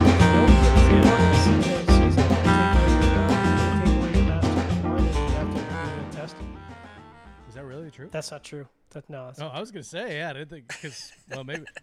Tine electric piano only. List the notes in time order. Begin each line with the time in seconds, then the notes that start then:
0.32 F3 A#3 D#4 G4
0.89 F3 A#3 D#4 G4
1.45 F3 A#3 D#4 G4
1.88 F3 A#3 D#4 G4
2.44 F3 A#3 D#4 G4
2.87 F3 A#3 D#4 G4
3.44 F3 A#3 D#4 G4
3.86 F3 A#3 D#4 G4
4.42 F3 A#3 D#4 G4
4.84 F3 A#3 D#4 G4
5.41 F3 A#3 D#4 G4
5.97 F3 A#3 D#4 G4
6.39 F3 A#3 D#4 G4
6.95 F3 A#3 D#4 G4
7.38 F3 A#3 D#4 G4
7.94 F3 A#3 D#4 G4
8.37 F3 A#3 D#4 G4